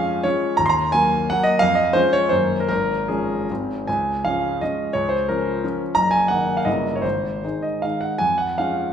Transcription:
grand piano
Already playing: F2 F3 G#3 C#4 F5 G#5
0.23 F3 G#3 C#4 C#5
0.57 D#2 A#5
0.66 A#5 C6
0.92 F#3 A#3 G#5
1.30 F#3 A#3 F#5
1.43 D#5
1.59 F2 F5
1.75 D#5
1.93 F3 G#3 C#4 C5
2.13 C#5
2.29 F#2 D#3 A#3 D#4 C5
2.60 A#4
2.69 G#1 A#4
3.08 F3 G#3 C#4 G#4
3.50 G#1 D#3 G#3 C4
3.87 C#2 G#5
4.25 F3 G#3 C#4 F5
4.61 F3 G#3 C#4 D#5
4.93 C#2 C#5
5.09 C5
5.29 F3 C#4 A#4
5.64 F3 C#4
5.95 F#1 A#5
6.11 G#5
6.28 D#3 A#3 D#4 F#5
6.57 F5
6.65 G1 C#3 A#3 E4 D#5
6.95 C#5
7.02 G#1 C5
7.44 D#3 G#3 D#4
7.62 D#5
7.82 D#3 G#3 D#4 F5
8.01 F#5
8.18 F2 G#5
8.38 F#5
8.58 F3 G#3 C#4 F5

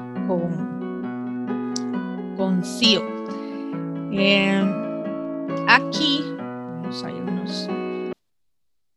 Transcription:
steel-string acoustic guitar
Already playing: B2 B3 F#4 B4
0.15 F#2
0.38 F#4
0.58 B3
0.81 F#4
1.03 B2 F#4
1.26 F#4
1.47 B3 F#4 G#4
1.72 F#4
1.93 F#2 B4
2.17 G#4
2.38 B3
2.61 D#5
2.83 A3 C#5
3.07 E4
3.28 C#4 E4
3.52 E4
3.72 E3
3.95 E4
4.16 C#4 C#5
4.39 E4
4.60 A3 D#5
4.83 E4
5.04 C#4 E4
5.48 E3 C#5
5.72 E4
5.93 C#4 B4
6.17 E4
6.38 B2
6.83 B3 F#4
7.06 F#4
7.26 F#2 G#4
7.49 D#4
7.68 B3 F#4

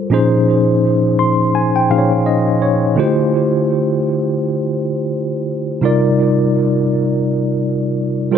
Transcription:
tine electric piano
0.10 A#2 F3 C#4 D#4 G#4 C5
1.19 C6
1.55 G#5
1.76 G5
1.90 A#2 F3 C#4 D#4 G#4 C5 F5
1.98 C#5
2.26 D#5
2.62 C#5
2.96 D3 A3 E4 F4 G4 C5
5.81 C3 G3 D#4 F4 A#4 D5
8.31 G3 F4 A4 A#4

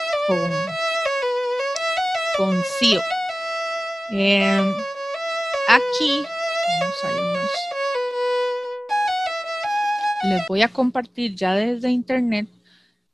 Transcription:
violin
Already playing: E5
0.13 D5
0.31 C#5
0.51 C#5
0.70 E5
1.05 C#5
1.22 B4
1.59 C#5
1.77 E5
1.97 F#5
2.14 E5
2.34 D5
2.51 C#5
2.71 C#5
2.92 E5
3.10 F#5
3.29 E5
4.40 E5
4.59 D5
4.78 C#5
4.97 C#5
5.15 E5
5.53 C#5
5.72 B4
6.08 C#5
6.27 E5
6.63 F5
6.81 C#5
6.98 C#5
7.18 D5
7.35 C#5
7.55 F5
7.74 C#5
7.95 B4
8.13 B4
8.90 G#5
9.08 F#5
9.26 E5
9.46 E5
9.63 G#5
10.01 G#5
10.15 G#5
10.20 F#5
10.39 E5

